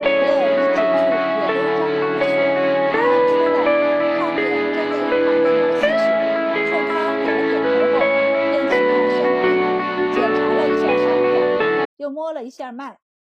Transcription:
Already playing: clean electric guitar A3 D4 F#4
0.03 overdriven electric guitar D3 F#3 C#4 E4 G#4, clean electric guitar D3, tonewheel organ D3 F#3 C#4 E4, electric slide guitar C#5
0.22 clean electric guitar C#4
0.39 clean electric guitar G#3, overdriven electric guitar C#4 E4 G#4
0.57 clean electric guitar F#4
0.74 overdriven electric guitar F#3 C#4 E4 G#4, electric slide guitar E5
0.94 clean electric guitar C#4
1.11 overdriven electric guitar C#4 E4 G#4, clean electric guitar F#4
1.30 clean electric guitar C#4
1.46 overdriven electric guitar D3 F#3 C#4 E4, clean electric guitar D3, electric slide guitar A4
1.66 clean electric guitar C#4
1.84 overdriven electric guitar C#4 E4
2.02 clean electric guitar F#4
2.18 overdriven electric guitar F#3 C#4 E4, clean electric guitar G#3, electric slide guitar C#5
2.22 overdriven electric guitar G#4
2.38 clean electric guitar C#4
2.54 overdriven electric guitar C#4 E4 G#4, clean electric guitar F#4
2.74 clean electric guitar C#4
2.92 clean electric guitar E2, tonewheel organ B2 E3 D4 E4, overdriven electric guitar E3 B3 D4 G#4, electric slide guitar B4
3.10 clean electric guitar D4
3.27 clean electric guitar G#3, overdriven electric guitar B3 D4 G#4
3.46 clean electric guitar E4
3.63 overdriven electric guitar E3 B3 D4 G#4, clean electric guitar E3, electric slide guitar D5
3.82 clean electric guitar D4
3.99 overdriven electric guitar B3 D4 G#4, clean electric guitar E4
4.18 clean electric guitar D4
4.36 clean electric guitar E2, overdriven electric guitar E3 B3 D4 G#4, electric slide guitar G#4
4.55 clean electric guitar D4
4.72 clean electric guitar G#3, overdriven electric guitar B3 D4 G#4
4.91 clean electric guitar E4
5.07 overdriven electric guitar E3 B3 D4, clean electric guitar E3
5.12 overdriven electric guitar G#4, electric slide guitar B4
5.27 clean electric guitar D4
5.44 overdriven electric guitar B3 D4 G#4, clean electric guitar E4
5.63 clean electric guitar D4
5.80 overdriven electric guitar A2 E3 G#3 C#4 E4, clean electric guitar A2, tonewheel organ A2 E3 C#4, electric slide guitar E5
5.99 clean electric guitar C#4
6.16 overdriven electric guitar G#3 C#4 E4
6.36 clean electric guitar E4
6.53 overdriven electric guitar E3 G#3 C#4 E4, clean electric guitar E3, electric slide guitar G#4
6.72 clean electric guitar C#4
6.88 overdriven electric guitar G#3 C#4 E4, clean electric guitar E4
7.08 clean electric guitar C#4
7.25 overdriven electric guitar A2 E3 C#4 E4, clean electric guitar A2, electric slide guitar A4
7.44 clean electric guitar C#4
7.61 clean electric guitar G#3, overdriven electric guitar G#3 C#4 E4, electric slide guitar B4
7.80 clean electric guitar E4
7.97 overdriven electric guitar E3 G#3 C#4 E4, clean electric guitar E3, electric slide guitar C#5
8.16 clean electric guitar C#4
8.33 overdriven electric guitar G#3 C#4 E4, clean electric guitar E4
8.53 clean electric guitar C#4
8.69 overdriven electric guitar B2 F#3 A3 D4 F#4, tonewheel organ B2 F#3 A3 D4 F#4, clean electric guitar B2, electric slide guitar B4
8.89 clean electric guitar D4
9.06 clean electric guitar A3, overdriven electric guitar A3 D4 F#4
9.24 clean electric guitar F#4
9.41 overdriven electric guitar F#3 A3 D4 F#4, clean electric guitar F#3, electric slide guitar F#4
9.61 clean electric guitar D4
9.78 overdriven electric guitar A3 D4 F#4, clean electric guitar F#4
9.97 clean electric guitar D4
10.14 overdriven electric guitar B2 F#3 A3 D4 F#4, clean electric guitar B2, electric slide guitar A4
10.34 clean electric guitar D4
10.50 clean electric guitar A3, overdriven electric guitar A3 D4 F#4
10.70 clean electric guitar F#4
10.87 overdriven electric guitar F#3 A3 D4 F#4, clean electric guitar F#3, electric slide guitar B4
11.06 clean electric guitar D4
11.23 overdriven electric guitar A3 D4 F#4, clean electric guitar F#4
11.42 clean electric guitar D4
11.59 overdriven electric guitar D3 C#4 F#4, clean electric guitar D3, tonewheel organ D3 E3 F#3 E4, electric slide guitar A4
11.78 clean electric guitar C#4

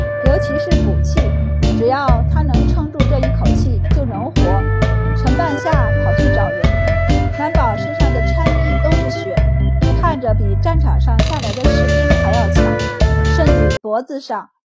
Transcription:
Already playing: shakuhachi D5
0.26 kick
0.49 tonewheel organ D2 A2
0.71 fingered electric bass D2, clean electric guitar A3 D4 F4, tonewheel organ A3 D4 F4, kick, closed hi-hat
0.95 tonewheel organ D2 A2
1.17 fingered electric bass D2, kick, cross-stick, cowbell
1.41 tonewheel organ D2 A2
1.62 tonewheel organ A3 D4 F4, clean electric guitar A3 D4 F4, kick, closed hi-hat
1.86 tonewheel organ D4 F4
2.08 fingered electric bass D2, kick, cowbell
2.33 tonewheel organ D2 A2
2.54 fingered electric bass B1, clean electric guitar A3 D4 F4, tonewheel organ A3 D4 F4, kick, closed hi-hat
2.78 tonewheel organ D2 A2
3.00 fingered electric bass A1, kick, cross-stick
3.23 tonewheel organ D2 A2, cowbell
3.44 fingered electric bass F1, tonewheel organ A3 D4 F4, clean electric guitar A3 D4 F4, kick, closed hi-hat
3.91 kick
4.14 tonewheel organ G2 D3
4.36 fingered electric bass G1, clean electric guitar B3 D4 G4, tonewheel organ B3 D4 G4, shakuhachi A4, kick, closed hi-hat
4.60 tonewheel organ G2 D3
4.82 fingered electric bass A1, kick, cross-stick, cowbell
5.05 tonewheel organ G2 D3
5.27 tonewheel organ B3 D4 G4, clean electric guitar B3 D4 G4, shakuhachi B4, kick, closed hi-hat
5.50 tonewheel organ D4 G4
5.72 fingered electric bass G1, shakuhachi D5, kick, cowbell
5.96 tonewheel organ G2 D3
6.18 fingered electric bass G1, tonewheel organ B3 D4 G4, clean electric guitar B3 D4 G4, kick, closed hi-hat
6.41 tonewheel organ G2 D3
6.62 fingered electric bass F1, shakuhachi E5, kick, cross-stick
6.87 tonewheel organ G2 D3, cowbell
7.08 tonewheel organ B3 D4 G4, clean electric guitar B3 D4 G4, shakuhachi F5, kick, closed hi-hat
7.32 shakuhachi E5
7.55 kick, cowbell
7.78 tonewheel organ C3 G3
8.00 fingered electric bass C2, tonewheel organ C4 E4 G4, clean electric guitar C4 E4 G4, kick, closed hi-hat
8.24 tonewheel organ C3 G3
8.46 fingered electric bass C2, kick, cross-stick, cowbell
8.70 tonewheel organ C3 G3
8.91 tonewheel organ C4 E4 G4, clean electric guitar C4 E4 G4, kick, closed hi-hat
9.15 tonewheel organ E4 G4
9.37 fingered electric bass C2, kick, cowbell
9.60 tonewheel organ C3 G3
9.82 fingered electric bass A1, tonewheel organ C4 E4 G4, clean electric guitar C4 E4 G4, kick, closed hi-hat
10.06 tonewheel organ C3 G3
10.28 fingered electric bass G1
10.74 fingered electric bass C2
11.19 kick, closed hi-hat, cowbell, vibraslap
11.42 tonewheel organ D2 A2, closed hi-hat
11.64 fingered electric bass D2, clean electric guitar A3 D4 F4, tonewheel organ A3 D4 F4, upright piano F4 A4 D5, shakuhachi D5, kick, closed hi-hat
11.88 tonewheel organ D2 A2, closed hi-hat
12.10 fingered electric bass E2, kick, cross-stick, closed hi-hat, cowbell
12.33 tonewheel organ D2 A2, upright piano A4 D5, closed hi-hat
12.55 clean electric guitar A3 D4 F4, tonewheel organ A3 D4 F4, upright piano F4 A4 D5, shakuhachi C5, kick, closed hi-hat
12.60 shakuhachi B4
12.79 tonewheel organ D2 A2, closed hi-hat
13.00 fingered electric bass D2, shakuhachi A4, kick, closed hi-hat, cowbell
13.25 tonewheel organ D2 A2, closed hi-hat
13.46 fingered electric bass D2, clean electric guitar A3 D4 F4, tonewheel organ A3 D4 F4, upright piano F4 A4 D5, shakuhachi C5, kick, closed hi-hat
13.70 tonewheel organ D2 A2, closed hi-hat

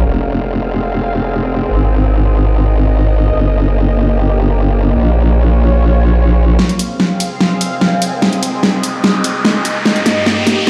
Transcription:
0.06 wobble bass F1, analog synth pad C4 G#4 F5
1.69 wobble bass G#1, analog synth pad D#5
3.32 wobble bass G1, analog synth pad A#3 G4
4.96 wobble bass A#1, analog synth pad F4 C#5
6.59 analog synth pad C4 G#4 F5, snare, riser
6.69 closed hi-hat
6.79 closed hi-hat
7.00 snare
7.20 closed hi-hat
7.41 snare
7.61 closed hi-hat
7.81 snare
8.02 closed hi-hat
8.22 analog synth pad D#5, snare
8.33 closed hi-hat
8.43 closed hi-hat
8.63 snare
8.83 closed hi-hat
9.04 snare
9.24 closed hi-hat
9.45 snare
9.65 closed hi-hat
9.85 analog synth pad G2 A#3 G4, snare
9.96 closed hi-hat
10.06 snare, closed hi-hat
10.26 snare
10.47 snare, closed hi-hat

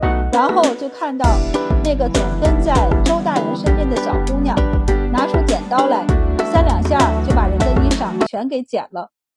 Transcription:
0.03 808-style bass B1, grand piano A3 B3 D#4 F#4, steel pan F#5
0.33 steel pan B4, snare
0.49 grand piano A3 B3 D#4 F#4, cross-stick
0.64 snare
1.24 808-style bass E1, analog synth pad D3 E3 G3 B3 E4, grand piano G3 B3 D4 E4, kick, closed hi-hat, crash
1.54 clean electric guitar D4 G4 B4, closed hi-hat
1.70 808-style bass G1, grand piano G3 B3 D4 E4, kick
1.85 closed hi-hat
2.14 808-style bass F#1, grand piano G3 B3 D4 E4, clean electric guitar D4 G4 B4, snare, closed hi-hat
2.45 808-style bass E1, grand piano G3 B3 D4 E4, kick, closed hi-hat
2.75 clean electric guitar D4 G4 B4, kick, snare, closed hi-hat
2.91 808-style bass F#1, grand piano G3 B3 D4 E4, muted clean electric guitar stroke, kick, cross-stick
3.06 snare, closed hi-hat
3.36 clean electric guitar D4 G4 B4, closed hi-hat
3.66 808-style bass G1, grand piano G3 B3 D4 G4, analog synth pad D4, kick, closed hi-hat
3.96 clean electric guitar D4 G4 B4, closed hi-hat
4.13 808-style bass F#1, grand piano G3 B3 D4 G4
4.27 closed hi-hat
4.57 808-style bass G1, grand piano G3 B3 D4 G4, clean electric guitar D4 G4 B4, kick, closed hi-hat
4.73 kick
4.87 808-style bass G1, grand piano G3 B3 D4 G4, closed hi-hat
5.18 clean electric guitar D4 G4 B4, closed hi-hat
5.34 grand piano G3 B3 D4 G4, kick, cross-stick
5.48 snare, closed hi-hat
5.78 clean electric guitar D4 G4 B4, closed hi-hat
6.09 808-style bass D2, analog synth pad E3 F#3 A3 F#4, grand piano A3 D4 E4 F#4, kick, closed hi-hat
6.39 clean electric guitar F#4 A4 E5, closed hi-hat, high bongo
6.55 808-style bass E2, grand piano A3 D4 E4 F#4, kick, high bongo
6.70 closed hi-hat
6.85 high bongo
6.99 808-style bass D2, grand piano A3 D4 E4 F#4, clean electric guitar F#4 A4 E5, snare, closed hi-hat
7.30 808-style bass D2, grand piano A3 D4 E4 F#4, kick, closed hi-hat
7.60 clean electric guitar F#4 A4 E5, kick, snare, closed hi-hat
7.76 808-style bass E2, grand piano A3 D4 E4 F#4, muted clean electric guitar stroke, kick, cross-stick
7.91 snare, closed hi-hat
8.21 clean electric guitar F#4 A4 E5, closed hi-hat, high bongo, low bongo

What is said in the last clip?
然后就看到那个总跟在周大人身边的小姑娘拿出剪刀来，三两下就把人的衣裳全给剪了，